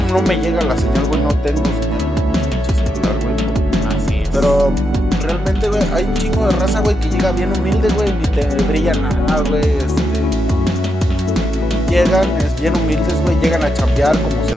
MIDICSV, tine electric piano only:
0, 0, Header, 1, 2, 480
1, 0, Start_track
1, 0, Tempo, 346821
1, 1802, Time_signature, 4, 2, 24, 8
1, 20111, End_track
2, 0, Start_track
2, 0, Title_t, "Tine electric piano"
2, 0, Program_c, 0, 4
2, 229, Note_on_c, 0, 57, 88
2, 234, Note_on_c, 0, 61, 79
2, 244, Note_on_c, 0, 64, 80
2, 252, Note_on_c, 0, 69, 97
2, 687, Note_off_c, 0, 57, 0
2, 690, Note_off_c, 0, 61, 0
2, 695, Note_off_c, 0, 64, 0
2, 699, Note_off_c, 0, 69, 0
2, 711, Note_on_c, 0, 57, 85
2, 717, Note_on_c, 0, 61, 77
2, 726, Note_on_c, 0, 64, 77
2, 732, Note_on_c, 0, 71, 93
2, 1051, Note_off_c, 0, 57, 0
2, 1055, Note_off_c, 0, 61, 0
2, 1059, Note_off_c, 0, 64, 0
2, 1062, Note_off_c, 0, 71, 0
2, 1068, Note_on_c, 0, 57, 87
2, 1076, Note_on_c, 0, 61, 84
2, 1083, Note_on_c, 0, 64, 78
2, 1092, Note_on_c, 0, 66, 98
2, 1168, Note_off_c, 0, 57, 0
2, 1172, Note_off_c, 0, 61, 0
2, 1176, Note_off_c, 0, 64, 0
2, 1180, Note_off_c, 0, 66, 0
2, 1187, Note_on_c, 0, 57, 93
2, 1195, Note_on_c, 0, 61, 82
2, 1203, Note_on_c, 0, 64, 83
2, 1210, Note_on_c, 0, 66, 99
2, 1525, Note_off_c, 0, 57, 0
2, 1529, Note_off_c, 0, 61, 0
2, 1533, Note_off_c, 0, 64, 0
2, 1536, Note_off_c, 0, 66, 0
2, 1549, Note_on_c, 0, 57, 89
2, 1556, Note_on_c, 0, 61, 84
2, 1564, Note_on_c, 0, 64, 81
2, 1572, Note_on_c, 0, 71, 98
2, 1778, Note_off_c, 0, 57, 0
2, 1781, Note_off_c, 0, 61, 0
2, 1785, Note_off_c, 0, 64, 0
2, 1789, Note_off_c, 0, 71, 0
2, 2147, Note_on_c, 0, 57, 99
2, 2155, Note_on_c, 0, 61, 89
2, 2164, Note_on_c, 0, 62, 89
2, 2170, Note_on_c, 0, 64, 107
2, 2606, Note_off_c, 0, 57, 0
2, 2610, Note_off_c, 0, 61, 0
2, 2615, Note_off_c, 0, 62, 0
2, 2618, Note_off_c, 0, 64, 0
2, 2630, Note_on_c, 0, 57, 88
2, 2638, Note_on_c, 0, 61, 82
2, 2645, Note_on_c, 0, 62, 80
2, 2652, Note_on_c, 0, 64, 97
2, 2966, Note_off_c, 0, 57, 0
2, 2970, Note_off_c, 0, 61, 0
2, 2974, Note_off_c, 0, 62, 0
2, 2978, Note_off_c, 0, 64, 0
2, 2987, Note_on_c, 0, 57, 96
2, 2995, Note_on_c, 0, 61, 86
2, 3002, Note_on_c, 0, 62, 89
2, 3010, Note_on_c, 0, 64, 105
2, 3217, Note_off_c, 0, 57, 0
2, 3221, Note_off_c, 0, 61, 0
2, 3224, Note_off_c, 0, 62, 0
2, 3229, Note_off_c, 0, 64, 0
2, 4072, Note_on_c, 0, 57, 89
2, 4080, Note_on_c, 0, 61, 83
2, 4086, Note_on_c, 0, 62, 82
2, 4096, Note_on_c, 0, 66, 99
2, 4529, Note_off_c, 0, 57, 0
2, 4533, Note_off_c, 0, 61, 0
2, 4536, Note_off_c, 0, 62, 0
2, 4540, Note_off_c, 0, 66, 0
2, 4547, Note_on_c, 0, 57, 80
2, 4556, Note_on_c, 0, 61, 75
2, 4564, Note_on_c, 0, 62, 77
2, 4571, Note_on_c, 0, 69, 94
2, 4890, Note_off_c, 0, 57, 0
2, 4894, Note_off_c, 0, 61, 0
2, 4898, Note_off_c, 0, 62, 0
2, 4902, Note_off_c, 0, 69, 0
2, 4906, Note_on_c, 0, 57, 80
2, 4916, Note_on_c, 0, 61, 70
2, 4924, Note_on_c, 0, 62, 74
2, 4929, Note_on_c, 0, 66, 87
2, 5247, Note_off_c, 0, 57, 0
2, 5252, Note_off_c, 0, 61, 0
2, 5256, Note_off_c, 0, 62, 0
2, 5259, Note_off_c, 0, 66, 0
2, 5267, Note_on_c, 0, 57, 78
2, 5276, Note_on_c, 0, 61, 71
2, 5284, Note_on_c, 0, 62, 73
2, 5290, Note_on_c, 0, 64, 85
2, 5619, Note_off_c, 0, 57, 0
2, 5623, Note_off_c, 0, 61, 0
2, 5627, Note_off_c, 0, 62, 0
2, 5631, Note_off_c, 0, 64, 0
2, 5987, Note_on_c, 0, 55, 96
2, 5993, Note_on_c, 0, 59, 90
2, 6001, Note_on_c, 0, 62, 88
2, 6010, Note_on_c, 0, 66, 105
2, 6446, Note_off_c, 0, 55, 0
2, 6449, Note_off_c, 0, 59, 0
2, 6453, Note_off_c, 0, 62, 0
2, 6458, Note_off_c, 0, 66, 0
2, 6467, Note_on_c, 0, 55, 89
2, 6474, Note_on_c, 0, 59, 81
2, 6482, Note_on_c, 0, 62, 81
2, 6491, Note_on_c, 0, 64, 96
2, 6805, Note_off_c, 0, 55, 0
2, 6808, Note_off_c, 0, 59, 0
2, 6812, Note_off_c, 0, 62, 0
2, 6817, Note_off_c, 0, 64, 0
2, 6824, Note_on_c, 0, 55, 95
2, 6832, Note_on_c, 0, 59, 85
2, 6840, Note_on_c, 0, 62, 86
2, 6847, Note_on_c, 0, 66, 105
2, 7055, Note_off_c, 0, 55, 0
2, 7059, Note_off_c, 0, 59, 0
2, 7063, Note_off_c, 0, 62, 0
2, 7067, Note_off_c, 0, 66, 0
2, 7908, Note_on_c, 0, 55, 86
2, 7915, Note_on_c, 0, 59, 82
2, 7924, Note_on_c, 0, 62, 82
2, 7932, Note_on_c, 0, 67, 97
2, 8367, Note_off_c, 0, 55, 0
2, 8370, Note_off_c, 0, 59, 0
2, 8375, Note_off_c, 0, 62, 0
2, 8379, Note_off_c, 0, 67, 0
2, 8388, Note_on_c, 0, 55, 82
2, 8395, Note_on_c, 0, 59, 75
2, 8404, Note_on_c, 0, 62, 76
2, 8411, Note_on_c, 0, 69, 91
2, 8725, Note_off_c, 0, 55, 0
2, 8734, Note_off_c, 0, 59, 0
2, 8738, Note_off_c, 0, 62, 0
2, 8741, Note_off_c, 0, 69, 0
2, 8742, Note_on_c, 0, 55, 89
2, 8751, Note_on_c, 0, 59, 82
2, 8758, Note_on_c, 0, 62, 81
2, 8766, Note_on_c, 0, 66, 96
2, 8845, Note_off_c, 0, 55, 0
2, 8850, Note_off_c, 0, 59, 0
2, 8853, Note_off_c, 0, 62, 0
2, 8857, Note_off_c, 0, 66, 0
2, 8866, Note_on_c, 0, 55, 94
2, 8873, Note_on_c, 0, 59, 84
2, 8881, Note_on_c, 0, 62, 83
2, 8887, Note_on_c, 0, 66, 100
2, 9204, Note_off_c, 0, 55, 0
2, 9208, Note_off_c, 0, 59, 0
2, 9212, Note_off_c, 0, 62, 0
2, 9215, Note_off_c, 0, 66, 0
2, 9227, Note_on_c, 0, 55, 91
2, 9235, Note_on_c, 0, 59, 84
2, 9243, Note_on_c, 0, 62, 84
2, 9251, Note_on_c, 0, 69, 99
2, 9457, Note_off_c, 0, 55, 0
2, 9461, Note_off_c, 0, 59, 0
2, 9465, Note_off_c, 0, 62, 0
2, 9468, Note_off_c, 0, 69, 0
2, 9833, Note_on_c, 0, 55, 100
2, 9841, Note_on_c, 0, 59, 90
2, 9846, Note_on_c, 0, 61, 90
2, 9854, Note_on_c, 0, 66, 108
2, 10289, Note_off_c, 0, 55, 0
2, 10293, Note_off_c, 0, 59, 0
2, 10296, Note_off_c, 0, 61, 0
2, 10300, Note_off_c, 0, 66, 0
2, 10311, Note_on_c, 0, 55, 86
2, 10318, Note_on_c, 0, 59, 82
2, 10324, Note_on_c, 0, 61, 82
2, 10332, Note_on_c, 0, 64, 102
2, 10647, Note_off_c, 0, 55, 0
2, 10650, Note_off_c, 0, 59, 0
2, 10653, Note_off_c, 0, 61, 0
2, 10657, Note_off_c, 0, 64, 0
2, 10667, Note_on_c, 0, 55, 95
2, 10673, Note_on_c, 0, 59, 85
2, 10683, Note_on_c, 0, 61, 86
2, 10690, Note_on_c, 0, 66, 103
2, 10897, Note_off_c, 0, 55, 0
2, 10900, Note_off_c, 0, 59, 0
2, 10905, Note_off_c, 0, 61, 0
2, 10908, Note_off_c, 0, 66, 0
2, 11752, Note_on_c, 0, 55, 88
2, 11760, Note_on_c, 0, 59, 80
2, 11768, Note_on_c, 0, 61, 81
2, 11776, Note_on_c, 0, 67, 99
2, 12209, Note_off_c, 0, 55, 0
2, 12213, Note_off_c, 0, 59, 0
2, 12217, Note_off_c, 0, 61, 0
2, 12221, Note_off_c, 0, 67, 0
2, 12234, Note_on_c, 0, 55, 80
2, 12241, Note_on_c, 0, 59, 77
2, 12249, Note_on_c, 0, 61, 77
2, 12256, Note_on_c, 0, 69, 91
2, 12573, Note_off_c, 0, 55, 0
2, 12577, Note_off_c, 0, 59, 0
2, 12580, Note_off_c, 0, 61, 0
2, 12584, Note_off_c, 0, 69, 0
2, 12594, Note_on_c, 0, 55, 86
2, 12600, Note_on_c, 0, 59, 78
2, 12608, Note_on_c, 0, 61, 82
2, 12616, Note_on_c, 0, 66, 95
2, 12691, Note_off_c, 0, 55, 0
2, 12694, Note_off_c, 0, 59, 0
2, 12698, Note_off_c, 0, 61, 0
2, 12702, Note_off_c, 0, 66, 0
2, 12713, Note_on_c, 0, 55, 90
2, 12722, Note_on_c, 0, 59, 83
2, 12728, Note_on_c, 0, 61, 80
2, 12735, Note_on_c, 0, 66, 102
2, 13048, Note_off_c, 0, 55, 0
2, 13052, Note_off_c, 0, 59, 0
2, 13056, Note_off_c, 0, 61, 0
2, 13059, Note_off_c, 0, 66, 0
2, 13069, Note_on_c, 0, 55, 88
2, 13080, Note_on_c, 0, 59, 82
2, 13085, Note_on_c, 0, 61, 81
2, 13094, Note_on_c, 0, 69, 99
2, 13298, Note_off_c, 0, 55, 0
2, 13303, Note_off_c, 0, 59, 0
2, 13306, Note_off_c, 0, 61, 0
2, 13310, Note_off_c, 0, 69, 0
2, 13673, Note_on_c, 0, 57, 95
2, 13681, Note_on_c, 0, 61, 91
2, 13690, Note_on_c, 0, 64, 89
2, 13697, Note_on_c, 0, 66, 108
2, 14129, Note_off_c, 0, 57, 0
2, 14134, Note_off_c, 0, 61, 0
2, 14138, Note_off_c, 0, 64, 0
2, 14141, Note_off_c, 0, 66, 0
2, 14150, Note_on_c, 0, 57, 88
2, 14157, Note_on_c, 0, 61, 80
2, 14165, Note_on_c, 0, 64, 83
2, 14172, Note_on_c, 0, 66, 96
2, 14486, Note_off_c, 0, 57, 0
2, 14490, Note_off_c, 0, 61, 0
2, 14494, Note_off_c, 0, 64, 0
2, 14497, Note_off_c, 0, 66, 0
2, 14508, Note_on_c, 0, 57, 91
2, 14516, Note_on_c, 0, 61, 90
2, 14523, Note_on_c, 0, 64, 85
2, 14532, Note_on_c, 0, 66, 105
2, 14737, Note_off_c, 0, 57, 0
2, 14741, Note_off_c, 0, 61, 0
2, 14745, Note_off_c, 0, 64, 0
2, 14749, Note_off_c, 0, 66, 0
2, 15589, Note_on_c, 0, 57, 86
2, 15597, Note_on_c, 0, 61, 82
2, 15603, Note_on_c, 0, 64, 82
2, 15612, Note_on_c, 0, 69, 98
2, 16047, Note_off_c, 0, 57, 0
2, 16051, Note_off_c, 0, 61, 0
2, 16054, Note_off_c, 0, 64, 0
2, 16059, Note_off_c, 0, 69, 0
2, 16067, Note_on_c, 0, 57, 83
2, 16077, Note_on_c, 0, 61, 75
2, 16084, Note_on_c, 0, 64, 79
2, 16092, Note_on_c, 0, 71, 90
2, 16410, Note_off_c, 0, 57, 0
2, 16414, Note_off_c, 0, 61, 0
2, 16418, Note_off_c, 0, 64, 0
2, 16422, Note_off_c, 0, 71, 0
2, 16425, Note_on_c, 0, 57, 89
2, 16434, Note_on_c, 0, 61, 81
2, 16441, Note_on_c, 0, 64, 82
2, 16449, Note_on_c, 0, 66, 98
2, 16527, Note_off_c, 0, 57, 0
2, 16531, Note_off_c, 0, 61, 0
2, 16535, Note_off_c, 0, 64, 0
2, 16539, Note_off_c, 0, 66, 0
2, 16551, Note_on_c, 0, 57, 91
2, 16559, Note_on_c, 0, 61, 81
2, 16568, Note_on_c, 0, 64, 87
2, 16574, Note_on_c, 0, 66, 102
2, 16887, Note_off_c, 0, 57, 0
2, 16891, Note_off_c, 0, 61, 0
2, 16895, Note_off_c, 0, 64, 0
2, 16898, Note_off_c, 0, 66, 0
2, 16906, Note_on_c, 0, 57, 91
2, 16912, Note_on_c, 0, 61, 80
2, 16923, Note_on_c, 0, 64, 84
2, 16929, Note_on_c, 0, 71, 97
2, 17136, Note_off_c, 0, 57, 0
2, 17139, Note_off_c, 0, 61, 0
2, 17145, Note_off_c, 0, 64, 0
2, 17148, Note_off_c, 0, 71, 0
2, 17510, Note_on_c, 0, 57, 97
2, 17519, Note_on_c, 0, 61, 91
2, 17528, Note_on_c, 0, 62, 88
2, 17533, Note_on_c, 0, 64, 112
2, 17968, Note_off_c, 0, 57, 0
2, 17972, Note_off_c, 0, 61, 0
2, 17977, Note_off_c, 0, 62, 0
2, 17979, Note_off_c, 0, 64, 0
2, 17992, Note_on_c, 0, 57, 92
2, 17997, Note_on_c, 0, 61, 83
2, 18004, Note_on_c, 0, 62, 84
2, 18014, Note_on_c, 0, 64, 99
2, 18327, Note_off_c, 0, 57, 0
2, 18330, Note_off_c, 0, 61, 0
2, 18334, Note_off_c, 0, 62, 0
2, 18338, Note_off_c, 0, 64, 0
2, 18348, Note_on_c, 0, 57, 92
2, 18355, Note_on_c, 0, 61, 88
2, 18364, Note_on_c, 0, 62, 86
2, 18370, Note_on_c, 0, 64, 106
2, 18577, Note_off_c, 0, 57, 0
2, 18581, Note_off_c, 0, 61, 0
2, 18585, Note_off_c, 0, 62, 0
2, 18588, Note_off_c, 0, 64, 0
2, 19430, Note_on_c, 0, 57, 87
2, 19439, Note_on_c, 0, 61, 82
2, 19446, Note_on_c, 0, 62, 84
2, 19455, Note_on_c, 0, 66, 101
2, 19888, Note_off_c, 0, 57, 0
2, 19892, Note_off_c, 0, 61, 0
2, 19896, Note_off_c, 0, 62, 0
2, 19900, Note_off_c, 0, 66, 0
2, 19914, Note_on_c, 0, 57, 81
2, 19921, Note_on_c, 0, 61, 76
2, 19929, Note_on_c, 0, 62, 79
2, 19936, Note_on_c, 0, 69, 88
2, 20111, Note_off_c, 0, 57, 0
2, 20111, Note_off_c, 0, 61, 0
2, 20111, Note_off_c, 0, 62, 0
2, 20111, Note_off_c, 0, 69, 0
2, 20111, End_track
0, 0, End_of_file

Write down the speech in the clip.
no me llega la señal, güey. No tengo señal pinche celular, güey. Por... Así es. Pero realmente, güey, hay un chingo de raza, güey, que llega bien humilde, güey. Ni te brilla nada, güey. Este. mm, Llegan, es bien humildes, güey. Llegan a chambear como se